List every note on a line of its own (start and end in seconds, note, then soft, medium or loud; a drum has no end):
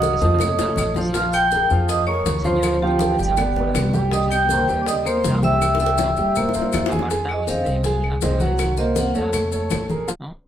0.00 0.16 C2 medium
0.00 0.15 F#3 medium
0.00 0.16 F#4 medium
0.00 0.93 D#5 loud
0.00 0.16 F#5 medium
0.00 0.92 D#6 medium
0.00 high bongo medium
0.00 high conga medium
0.00 maracas medium
0.20 0.56 F2 medium
0.20 0.37 F3 medium
0.20 0.37 F4 medium
0.20 0.37 F5 medium
0.20 high bongo medium
0.20 high conga soft
0.20 maracas soft
0.39 0.56 A3 medium
0.39 0.56 A4 medium
0.39 0.56 C#5 medium
0.39 high bongo medium
0.39 high conga soft
0.39 low conga medium
0.39 claves medium
0.39 maracas medium
0.57 0.76 B1 medium
0.57 0.90 A3 medium
0.57 0.90 A4 medium
0.57 0.90 C#5 medium
0.57 low bongo loud
0.57 high conga soft
0.57 maracas medium
0.76 1.64 A#1 medium
0.76 high conga medium
0.76 claves medium
0.76 maracas medium
0.95 1.12 F3 medium
0.95 1.12 F4 medium
0.95 1.12 F5 medium
0.95 low bongo medium
0.95 high conga medium
0.95 maracas soft
1.14 1.46 F3 medium
1.14 1.46 F4 medium
1.14 1.33 F5 medium
1.14 1.46 F5 medium
1.14 1.32 F6 medium
1.14 high bongo medium
1.14 high conga soft
1.14 maracas medium
1.33 1.68 G5 loud
1.33 1.68 G6 medium
1.33 high bongo soft
1.33 high conga soft
1.33 claves medium
1.33 maracas medium
1.51 1.67 G#3 medium
1.51 1.68 G#4 medium
1.51 1.68 A#4 medium
1.51 high bongo medium
1.51 high conga medium
1.51 maracas medium
1.70 2.23 F2 medium
1.70 2.01 F3 medium
1.70 2.01 F4 medium
1.70 2.01 F5 medium
1.70 high bongo soft
1.70 high conga soft
1.70 maracas soft
1.88 2.08 D#5 medium
1.88 2.06 D#6 medium
1.88 high bongo medium
1.88 high conga soft
1.88 maracas medium
2.07 2.38 G#3 medium
2.07 2.38 G#4 medium
2.07 2.38 A#4 medium
2.07 2.46 C#5 medium
2.07 2.42 C#6 medium
2.07 high bongo soft
2.07 high conga soft
2.07 claves medium
2.26 3.13 D2 medium
2.26 high bongo medium
2.26 low bongo medium
2.26 high conga medium
2.26 maracas medium
2.44 2.75 F3 medium
2.44 2.75 F4 medium
2.44 2.80 C5 loud
2.44 2.76 F5 medium
2.44 2.79 C6 medium
2.44 high conga medium
2.44 maracas soft
2.63 high bongo medium
2.63 high conga soft
2.63 claves medium
2.63 maracas medium
2.81 3.13 F3 medium
2.81 3.13 F4 medium
2.81 3.90 G4 medium
2.81 3.13 F5 medium
2.81 3.90 G5 medium
2.81 high bongo soft
2.81 high conga soft
2.99 high bongo medium
2.99 high conga loud
2.99 maracas medium
3.18 3.71 G1 medium
3.18 3.34 G3 medium
3.18 3.35 G4 medium
3.18 3.35 G5 medium
3.18 high conga soft
3.18 maracas soft
3.37 3.53 B3 medium
3.37 3.53 B4 medium
3.37 3.53 D5 medium
3.37 high bongo medium
3.37 high conga soft
3.37 low conga medium
3.37 claves medium
3.37 maracas medium
3.56 3.87 B3 medium
3.56 3.87 B4 medium
3.56 3.87 D5 medium
3.56 high bongo soft
3.56 high conga soft
3.56 low conga medium
3.74 4.62 C2 loud
3.74 high bongo medium
3.74 low bongo medium
3.74 high conga medium
3.74 claves medium
3.74 maracas medium
3.93 4.09 G3 medium
3.93 4.09 G4 medium
3.93 4.09 G5 medium
3.93 high bongo soft
3.93 high conga medium
3.93 maracas soft
4.11 4.43 G3 medium
4.11 4.43 G4 medium
4.11 4.32 D#5 medium
4.11 4.43 G5 medium
4.11 4.30 D#6 medium
4.11 high bongo medium
4.11 high conga soft
4.11 maracas medium
4.31 4.65 G5 medium
4.31 4.66 G6 medium
4.31 high bongo soft
4.31 high conga soft
4.31 claves medium
4.31 maracas medium
4.49 4.65 A#3 medium
4.49 4.66 A#4 medium
4.49 4.66 C5 medium
4.49 high bongo medium
4.49 high conga medium
4.49 maracas medium
4.67 5.20 D#2 medium
4.67 4.99 G3 medium
4.67 4.99 G4 medium
4.67 5.00 G5 medium
4.67 high bongo soft
4.67 high conga soft
4.67 maracas soft
4.81 4.87 D5 medium
4.81 4.86 D6 medium
4.86 4.96 D#5 loud
4.86 4.94 D#6 medium
4.86 high bongo medium
4.86 high conga soft
4.86 maracas medium
5.05 5.36 A#3 medium
5.05 5.36 A#4 medium
5.05 5.36 C5 medium
5.05 5.44 C5 medium
5.05 5.40 C6 medium
5.05 high bongo soft
5.05 high conga soft
5.05 claves medium
5.05 maracas medium
5.24 6.11 C2 loud
5.24 high bongo medium
5.24 low bongo medium
5.24 high conga medium
5.24 maracas medium
5.42 5.73 G3 medium
5.42 5.73 G4 medium
5.42 5.80 E5 medium
5.42 5.74 G5 medium
5.42 5.78 E6 medium
5.42 high conga medium
5.42 maracas soft
5.62 high bongo medium
5.62 high conga soft
5.62 claves medium
5.62 maracas medium
5.75 high bongo medium
5.80 6.11 G3 medium
5.80 6.11 G4 medium
5.80 6.88 E5 medium
5.80 6.11 G5 medium
5.80 6.88 E6 medium
5.80 maracas medium
5.86 high bongo medium
5.98 low bongo loud
5.98 high conga medium
5.98 maracas medium
6.17 6.52 G2 loud
6.17 6.33 G3 medium
6.17 6.34 G4 medium
6.17 6.34 G5 medium
6.17 high conga soft
6.17 maracas soft
6.35 6.51 A#3 medium
6.35 6.52 A#4 medium
6.35 6.52 C5 medium
6.35 high conga soft
6.35 low conga medium
6.35 claves medium
6.35 maracas medium
6.49 low bongo medium
6.54 6.72 G2 medium
6.54 6.85 A#3 medium
6.54 6.85 A#4 medium
6.54 6.85 C5 medium
6.54 high conga soft
6.54 maracas medium
6.62 low bongo medium
6.72 7.61 F2 medium
6.72 low bongo medium
6.72 high conga medium
6.72 claves medium
6.72 maracas medium
6.86 low bongo loud
6.92 7.07 G#3 medium
6.92 7.07 G#4 medium
6.92 7.07 G#5 medium
6.92 high conga medium
6.92 maracas soft
6.99 low bongo medium
7.10 7.41 G#3 medium
7.10 7.41 G#4 medium
7.10 7.41 G#5 medium
7.10 high bongo medium
7.10 maracas medium
7.29 7.48 D#5 medium
7.29 high bongo soft
7.29 high conga soft
7.29 claves medium
7.47 7.78 C4 medium
7.47 7.78 C5 medium
7.47 7.78 D#5 medium
7.47 7.67 F5 medium
7.47 high bongo medium
7.47 high conga medium
7.47 maracas medium
7.66 8.18 C2 medium
7.66 high bongo soft
7.66 high conga soft
7.66 maracas soft
7.84 8.16 G#3 medium
7.84 8.16 G#4 medium
7.84 8.16 G#5 medium
7.84 high bongo medium
7.84 high conga soft
7.84 maracas medium
8.03 high bongo soft
8.03 high conga soft
8.03 claves medium
8.21 9.10 C2 medium
8.21 8.38 C4 medium
8.21 8.38 C5 medium
8.21 8.38 D#5 medium
8.21 high bongo medium
8.21 low bongo medium
8.21 high conga medium
8.21 maracas medium
8.40 8.71 F#3 medium
8.40 8.72 F#4 medium
8.40 8.72 F#5 medium
8.40 high conga medium
8.40 maracas soft
8.59 high bongo medium
8.59 high conga soft
8.59 claves medium
8.59 maracas medium
8.77 9.09 A#3 medium
8.77 9.09 A#4 medium
8.77 9.09 C5 medium
8.77 8.96 D#5 medium
8.77 high bongo soft
8.77 high conga soft
8.77 maracas medium
8.96 9.16 F#5 medium
8.96 high bongo medium
8.96 high conga medium
8.96 maracas medium
9.15 9.67 F2 medium
9.15 9.46 A3 medium
9.15 9.46 A4 medium
9.15 9.46 C#5 medium
9.15 high conga soft
9.15 maracas soft
9.33 high bongo medium
9.33 high conga soft
9.33 low conga medium
9.33 claves medium
9.33 maracas medium
9.52 9.83 A3 medium
9.52 9.83 A4 medium
9.52 9.83 C#5 medium
9.52 high bongo soft
9.52 high conga soft
9.52 maracas medium
9.70 10.16 A#1 medium
9.70 high bongo medium
9.70 low bongo medium
9.70 high conga medium
9.70 claves medium
9.70 maracas medium
9.89 10.05 G#3 medium
9.89 10.05 G#4 medium
9.89 10.05 A#4 medium
9.89 high bongo soft
9.89 high conga medium
9.89 maracas soft
10.08 10.16 F3 medium
10.08 10.16 F4 medium
10.08 10.16 F5 medium
10.08 high bongo medium
10.08 high conga soft
10.08 maracas medium